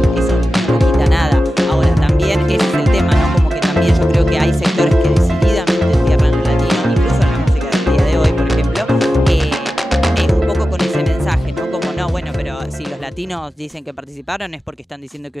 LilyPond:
<<
  \new Staff \with { instrumentName = "Clean electric guitar" } { \time 4/4 \key d \minor \tempo 4 = 117 r16 <des' aes' c''>16 <des' aes' c''>16 r8 <des' aes' c''>16 <des' aes' c''>16 r8 <des' aes' c''>16 <des' aes' c''>16 r8. <des' aes' c''>8 | r16 <f' c'' e''>16 <f' c'' f''>16 r8 <f' c'' e''>16 <f' c'' f''>16 r16 <f' c'' e''>8 r16 <f' c'' e''>16 r16 <f' c'' e''>16 <f' c'' f''>16 r16 | r16 <f' c'' e''>16 <f' c'' e''>16 r8 <f' c'' e''>16 <f' c'' e''>16 r8 <f' c'' e''>16 <f' c'' e''>16 r8 <f' c'' e''>16 <des' aes' c''>16 r16 | r16 <des' aes' c''>16 <des' aes' des''>16 r8 <des' aes' c''>16 <des' aes' des''>16 r16 <des' aes' c''>8 r16 <des' aes' c''>16 r16 <des' aes' c''>16 <des' aes' des''>16 r16 |
r16 <des' aes' c''>16 <des' aes' c''>16 r8 <des' aes' c''>16 <des' aes' c''>16 r8. <des' aes' c''>8 r8 <des' aes' c''>8 | r16 <f' c'' e''>16 <f' c'' e''>16 r8 <f' c'' e''>16 <f' c'' e''>16 r8. <f' c'' e''>16 <f' c'' e''>16 <f' c'' e''>8 r16 <f' c'' e''>16 | <f' c'' e''>8 r16 <f' c'' e''>16 <f' c'' e''>8 r16 <f' c'' f''>16 r8 <f' c'' f''>16 <f' c'' f''>16 r16 <f' c'' e''>16 <f' c'' f''>16 r16 | }
  \new Staff \with { instrumentName = "Tine electric piano" } { \time 4/4 \key d \minor << { r1 | r1 | r1 | r1 |
r2. <des'' g''>16 <c'' f''>8 <aes' des''>16~ | <aes' des''>16 r2. r8. | r1 | } \\ { <des' f' aes' c''>8. r8 <des' f' aes' c''>16 <des' f' aes' c''>8 r8 <des' f' aes' c''>16 r16 <des' f' aes' c''>8 r8 | <e' f' a' c''>4~ <e' f' a' c''>16 r2 <e' f' a' c''>16 r16 <e' f' a' c''>16~ | <e' f' a' c''>8. r8 <e' f' a' c''>16 <e' f' a' c''>8 r8 <e' f' a' c''>16 r16 <e' f' a' c''>8 <des' f' aes' bes' c''>8~ | <des' f' aes' bes' c''>4 r2 r16 <des' f' aes' c''>16 r16 <des' f' aes' c''>16~ |
<des' f' aes' c''>8. r8 <des' f' aes' c''>16 <des' f' aes' c''>8 r2 | <e' f' a' c''>8 r8 <e' f' a' c''>4 r8 <e' f' a' c''>4 r8 | <e' f' a' c''>8 r8 <e' f' a' c''>4 r8 <e' f' a' c''>4 r8 | } >> }
  \new Staff \with { instrumentName = "Analog polysynth" } { \time 4/4 \key d \minor r1 | r8 <f' a' c''>16 <a f' a'>16 <c' e' g'>16 r16 <a c' f'>8 <a c' f'>8 r4. | r1 | r8 <des' f' a'>16 <des' f' aes'>16 <c' ees' g'>16 r16 <f des' f'>8 <f des' f'>8 r4. |
r1 | r1 | r1 | }
  \new Staff \with { instrumentName = "String machine" } { \time 4/4 \key d \minor << { c''1 | c''1~ | c''1~ | c''1~ |
c''1 | c'1~ | c'1 | } \\ { <des aes bes f'>1 | <d f a e''>1~ | <d f a e''>2.~ <d f a e''>8 <des aes bes f'>8~ | <des aes bes f'>1~ |
<des aes bes f'>1 | <d f a e''>1~ | <d f a e''>1 | } >> }
  \new Staff \with { instrumentName = "Analog synth bass" } { \clef bass \time 4/4 \key d \minor bes,,8 bes,,8 bes,16 bes,16 r16 c,16 des,8 r8. des,16 e,16 ees,16 | d,8 d,8 d16 d16 r16 f,16 d,8 r8. f,16 e,16 ees,16 | d,8 d,8 d16 d16 r16 d,16 f,8 r8. f,16 bes,,16 b,,16 | bes,,8 bes,,8 bes,16 bes,16 r16 c,16 bes,,8 r8. c,16 c,16 b,,16 |
bes,,8 bes,,8 bes,16 bes,16 r16 c,16 des,8 r8. des,16 e,16 ees,16 | d,8 d,8 d16 d16 r16 d,16 c,8 r8. d,16 e,16 ees,16 | d,8 d,8 d16 d16 r16 d,16 f,8 r8. f,16 e,16 ees,16 | }
  \new DrumStaff \with { instrumentName = "Drums" } \drummode { \time 4/4 <hh bd>16 hh16 hh16 hh16 <hc hh sn>16 hh16 <hho bd>16 hh16 <hh bd>16 hh16 <hh bd>16 hh16 <hc hh sn>16 hh16 <hho bd>16 <hh bd>16 | <hh bd>16 hh16 hh16 hh16 <hc hh sn>8 <hh bd>16 hh16 <hh bd>16 hh16 <hh bd>16 hh16 <hc hh sn>16 hh16 <hho bd>16 hh16 | <hh bd>16 hh16 hh16 hh16 <hc hh sn>8 <hh bd>16 hh16 <hh bd>16 hh16 <hh bd>16 hh16 <hc hh sn>16 hh16 <hho bd>16 <hh bd>16 | <hh bd>16 hh16 hh16 hh16 <hc hh sn>8 <hh bd>16 hh16 <hh bd>16 hh16 <hh bd>16 hh16 <hc hh sn>16 hh16 <hho bd>16 hh16 |
<hc hh bd>16 hh16 <hc hh>16 hh16 <hc hh>16 hh16 <hc hho>16 hh16 <hc hh bd>16 <hc hh>16 <hc hh>16 <hc hh>16 <hc hh>16 <hc hh>16 <hc hho>16 <hc hh>16 | <hh bd>8 hh8 <hc hh sn>8 <hh bd>8 <hh bd>8 hh8 <hc hh sn>8 <hho bd>8 | <hh bd>8 hh8 <hc hh sn>8 <hh bd>8 <hh bd>8 hh8 <hc hh sn>8 <hho bd>8 | }
>>